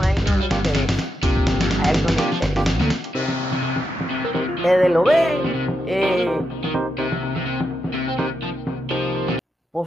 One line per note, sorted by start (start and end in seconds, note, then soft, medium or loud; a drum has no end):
0.00 0.12 G1 medium
0.00 kick loud
0.00 ride medium
0.17 0.25 G1 medium
0.17 snare soft
0.27 0.39 G2 medium
0.27 kick loud
0.27 ride medium
0.41 0.45 G3 medium
0.51 0.85 G1 medium
0.51 0.61 G2 medium
0.51 0.58 A#3 medium
0.51 0.58 D4 medium
0.51 0.58 F4 medium
0.51 0.58 G4 loud
0.51 snare loud
0.51 ride medium
0.65 snare loud
0.65 ride medium
0.75 0.81 C3 medium
0.75 snare loud
0.75 ride medium
0.88 0.97 G1 medium
0.88 snare loud
0.88 ride medium
0.99 snare medium
0.99 ride medium
1.23 1.59 C3 medium
1.23 2.16 A#3 medium
1.23 2.16 D4 medium
1.23 2.16 F4 medium
1.23 2.16 G4 medium
1.23 kick loud
1.23 ride medium
1.37 kick medium
1.47 1.81 G1 loud
1.47 snare loud
1.47 ride medium
1.60 1.68 F2 loud
1.60 snare loud
1.60 ride medium
1.71 1.81 G2 medium
1.71 snare loud
1.71 ride medium
1.84 2.04 G1 loud
1.84 snare loud
1.84 ride medium
1.94 snare loud
1.94 ride medium
2.08 2.17 G1 medium
2.08 snare loud
2.08 ride medium
2.18 2.29 C3 medium
2.18 2.30 A#3 medium
2.18 2.30 D4 medium
2.18 2.30 F4 medium
2.18 2.30 G4 loud
2.18 snare loud
2.18 ride medium
2.32 2.37 F3 loud
2.32 snare soft
2.42 2.80 G1 medium
2.42 snare medium
2.42 ride medium
2.56 2.62 A#3 medium
2.56 2.62 D4 medium
2.56 2.62 F4 medium
2.56 2.62 G4 loud
2.56 snare soft
2.66 snare loud
2.66 ride medium
2.80 2.89 D2 loud
2.80 2.88 A#2 medium
2.80 snare soft
2.90 snare medium
2.90 ride medium
3.04 ride soft
3.14 3.51 C3 medium
3.14 9.39 C3 medium
3.14 9.39 C4 medium
3.14 3.22 D#4 medium
3.14 9.39 D#4 medium
3.14 3.22 G4 medium
3.14 3.22 A#4 medium
3.14 9.39 A#4 medium
3.14 3.22 C5 medium
3.14 ride medium
3.14 downlifter medium
3.28 snare medium
3.39 ride medium
3.52 3.60 C3 medium
3.52 snare soft
3.62 3.76 C3 medium
3.62 ride medium
3.76 snare soft
3.87 ride medium
4.01 snare soft
4.11 4.23 C3 medium
4.11 ride medium
4.24 4.29 C4 medium
4.24 4.31 A#4 medium
4.34 4.45 C3 medium
4.34 4.42 D#4 medium
4.34 4.42 G4 medium
4.34 4.43 A#4 medium
4.34 4.42 A#4 medium
4.34 4.42 C5 loud
4.34 snare soft
4.49 4.55 F4 medium
4.59 4.65 F3 medium
4.59 4.68 F4 medium
4.59 ride medium
4.83 snare soft
4.83 ride medium
5.06 5.43 F3 medium
5.06 6.00 D#4 medium
5.06 6.00 G4 medium
5.06 6.00 A#4 medium
5.06 6.00 C5 medium
5.06 ride medium
5.31 ride medium
5.44 5.52 A#2 medium
5.44 snare medium
5.55 5.65 C3 medium
5.55 ride medium
5.68 snare soft
5.79 ride medium
6.02 6.13 F3 medium
6.02 6.14 D#4 medium
6.02 6.14 G4 medium
6.02 6.14 A#4 medium
6.02 6.14 C5 medium
6.02 ride medium
6.16 6.21 A#3 medium
6.16 ride soft
6.26 6.38 D#4 medium
6.26 6.38 G4 medium
6.26 6.38 A#4 medium
6.26 6.38 C5 medium
6.26 ride medium
6.40 snare soft
6.50 ride medium
6.64 6.72 D#3 medium
6.64 snare soft
6.74 6.86 D#4 medium
6.74 6.86 G4 medium
6.74 6.86 A#4 medium
6.74 6.86 C5 loud
6.74 snare soft
6.74 ride medium
6.88 ride soft
6.98 7.35 C3 medium
6.98 7.06 D#4 medium
6.98 7.06 G4 medium
6.98 7.06 A#4 medium
6.98 7.06 C5 medium
6.98 ride medium
7.12 snare soft
7.22 ride medium
7.36 7.44 C3 medium
7.36 snare soft
7.46 7.59 C3 medium
7.46 ride medium
7.61 snare soft
7.71 ride medium
7.84 snare soft
7.94 8.07 C3 medium
7.94 ride medium
8.08 8.13 C4 medium
8.18 8.29 C3 medium
8.18 8.26 D#4 medium
8.18 8.26 G4 medium
8.18 8.26 A#4 medium
8.18 8.26 C5 loud
8.18 snare soft
8.18 ride medium
8.42 8.49 F3 medium
8.42 ride medium
8.67 snare soft
8.67 ride medium
8.90 9.27 F3 medium
8.90 9.39 D#4 medium
8.90 9.39 G4 medium
8.90 9.39 A#4 medium
8.90 9.39 C5 medium
8.90 ride medium
9.15 ride medium
9.28 9.36 A#2 loud
9.28 snare medium